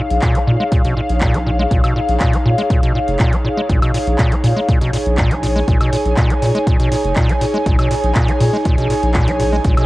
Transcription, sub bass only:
0.10 A#1
0.47 A#2
0.85 A#1
1.10 A#1
1.34 A#1
1.71 A#1
2.09 A#1
2.46 A#2
3.08 F1
3.69 A#1
4.07 A#1
4.44 A#2
4.81 A#1
5.06 A#1
5.31 A#1
5.68 A#1
6.05 A#1
6.42 A#2
7.05 F1
7.66 A#1
8.04 A#1
8.41 A#2
8.78 A#1
9.03 A#1
9.28 A#1
9.65 A#1

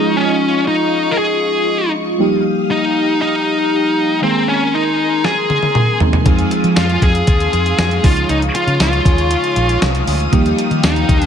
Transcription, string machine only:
Already playing: F4 D#5 C#6
2.19 G4 F5 D#6
4.23 A#4 G#5 C6
6.26 G#4 F5 D#6
8.04 C#5 F5
10.33 G4

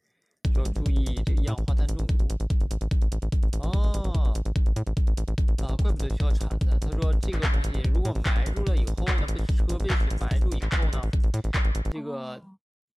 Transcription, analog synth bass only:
0.55 A1
0.65 A1
0.76 A1
0.96 A1
1.06 A1
1.17 A1
1.37 A1
1.47 A2
1.58 A1
1.78 A1
1.89 A1
1.99 A1
2.19 A1
2.30 A1
2.40 A1
2.60 G1
2.71 A1
2.81 A1
3.02 A1
3.12 A1
3.22 A1
3.43 A1
3.53 A1
3.63 A1
3.84 A1
3.94 A1
4.04 A1
4.25 A1
4.35 A1
4.45 A1
4.66 A1
4.76 A2
4.86 A1
5.07 A1
5.17 A1
5.28 A1
5.48 A1
5.58 A1
5.69 A1
5.89 G1
6.00 A1
6.10 A1
6.30 A1
6.41 A1
6.51 A1
6.71 A#1
6.82 A1
6.92 A1
7.13 A1
7.23 A1
7.33 A1
7.54 A1
7.64 A1
7.74 A1
7.95 A1
8.05 A2
8.15 A1
8.36 A1
8.46 A1
8.56 A1
8.77 A1
8.87 A1
8.97 A1
9.18 G1
9.28 A1
9.39 A1
9.59 A1
9.69 A1
9.80 A1
10.00 A1
10.11 A1
10.21 A1
10.41 A1
10.52 A1
10.62 A1
10.82 A1
10.93 A1
11.03 A1
11.23 A1
11.34 A2
11.44 A1
11.65 A1
11.75 A1
11.85 A1

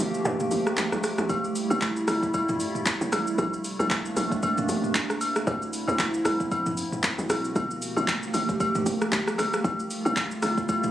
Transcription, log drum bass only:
0.00 G1
0.25 G2
0.51 G1
0.78 A1
0.93 A#1
1.19 A1
1.29 F1
1.71 F1
2.08 G1
3.01 F1
3.12 A1
3.38 A#1
3.80 A#1
4.16 A#1
4.69 A1
5.47 D2
5.88 D2
6.25 C2
7.18 G#1
7.30 B1
7.56 G1
7.97 G1
8.34 G1
8.86 F1
9.12 G1
9.38 G1
9.64 F1
10.06 F1
10.43 G1

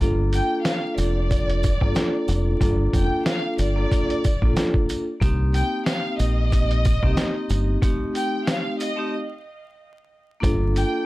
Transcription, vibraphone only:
Already playing: A#3 D4
0.00 F4 A4
1.81 A#3 D4 F4 A4
2.60 A#3 D4 F4 A4
3.76 A#3 D4 F4 A4
4.42 A#3 D4 F4 A4
5.20 A#3 C4 D#4 G4
7.03 A#3 C4 D#4 G4
7.82 A3 C4 D#4 G4
8.96 A3 C4 D#4 G4
10.40 A#3 D4 F4 A4

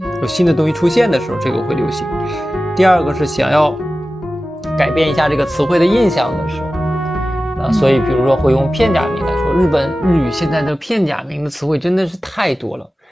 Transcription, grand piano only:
0.05 F4
0.25 D#4
0.46 F#4
0.88 F4
1.09 F#4
1.50 F4
1.70 F#4
2.11 F4
2.32 D#4
2.54 F#4
2.96 F4
3.16 F#4
3.58 F4
3.79 F#4
4.22 F4
4.43 D#4
4.64 D#4
4.86 F#4
5.07 F#4
5.70 D#4
5.89 F4
6.11 D#4
6.52 D#4
6.73 D#4
6.93 F#4
7.15 F#4
7.76 D#4
7.96 F4
8.17 D#4
8.59 D#4
8.79 E4
9.00 G#4
9.20 G#4
9.83 E4
10.03 F#4
10.24 E4

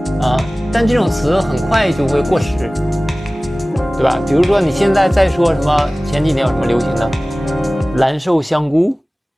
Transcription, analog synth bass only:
0.05 G#1
1.06 F1
2.41 C2
2.75 G#1
3.42 F1
3.76 D#1
5.11 C#2
5.45 G1
6.46 D#1

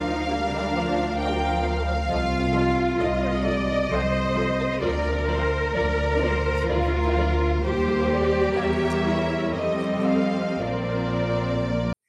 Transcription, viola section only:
Already playing: F3 A#4
0.29 G3
0.75 F3
1.18 F3 A#4
2.08 F3 A4
2.53 F3 A4
2.98 F3 A4
3.44 F3 A4
3.90 F3 A4
4.36 F3 A4
4.82 F3 A#4
5.27 F3 A#4
5.74 F3 A#4
6.22 F3 A#4
6.69 F3 A#4
7.17 F3 A#4
7.63 G3 C5
8.56 G3 A#4
9.56 G3 A4
10.61 F3 A#4
11.70 F3 A#4

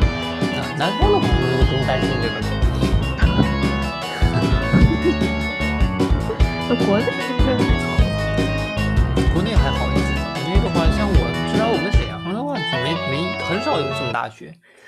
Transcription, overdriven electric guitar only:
0.02 D5
0.64 C#5
0.82 B4
1.23 G#4
1.63 G#4
3.27 B4
3.46 C#5
3.84 E5
4.03 F#5
4.34 E5
4.64 C#5
4.82 C#5
6.41 D5
7.00 C#5
7.21 B4
7.61 C#5
8.01 D#5
9.59 B4
9.77 C#5
10.17 E5
10.36 F#5
10.66 E5
10.98 C#5
11.17 D5
12.56 A4
12.76 B4
12.96 C#5
13.14 C#5
13.34 C#5
13.55 E5

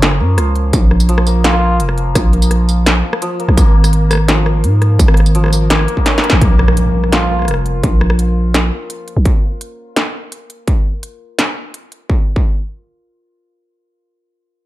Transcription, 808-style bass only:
Already playing: F#1
0.20 F#2
0.38 C#2
0.73 A#1
1.80 F1
2.15 A#1
3.48 A#1
3.58 G#1
4.64 G#2
4.99 G#1
6.33 G#1
6.41 A#1
7.48 F1
7.84 A#1
9.17 A#1

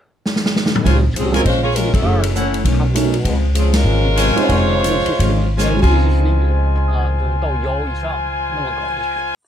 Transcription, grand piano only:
0.85 G#3 C4 D#4 F4
1.32 G#3 C4 C#4 F4
2.04 A3 C#4 E4 G#4
2.95 A3 C#4 D#4 F#4
4.35 G#3 C4 D#4 F4
5.70 C#3
5.76 G#3
5.83 C4
5.88 D#4
5.95 F4
6.42 G#4
6.49 C5
6.58 D#5
6.67 G#5
6.77 C6
6.88 D#6
6.99 G#6

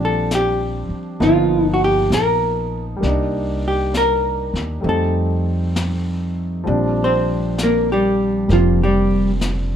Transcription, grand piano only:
Already playing: F3 G3 C4 D4
1.20 F3 A#3 B3 D#4
2.96 G3 A#3
3.03 D4 D#4
4.81 G3 A3 C4
4.85 D#4
6.64 F3 G3 C4
6.68 D4
8.48 G3 A#3 C4

